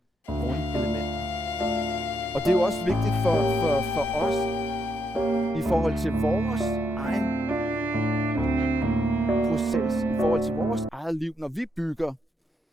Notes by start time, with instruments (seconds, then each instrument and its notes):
0.28 grand piano D2, violin F5
0.74 grand piano A3 F4 D5
1.60 grand piano A3 F4 D5
2.45 grand piano A3 F4 D5
2.89 grand piano A1, violin G5
3.33 grand piano A#3 G4 C#5
4.21 grand piano A#3 G4 C#5
5.15 grand piano A#3 G4 C#5, cello A#3
5.65 grand piano D2, cello A3
6.14 grand piano A2
6.60 grand piano F4 D5
7.05 grand piano A3, cello C4
7.49 cello D4, grand piano F4 D5
7.94 grand piano A2
8.37 grand piano D2, cello C4
8.82 grand piano A2, cello A#3
9.28 grand piano F#4 D5
9.73 cello A3, grand piano C4
10.19 grand piano F#4 D5
10.61 grand piano A2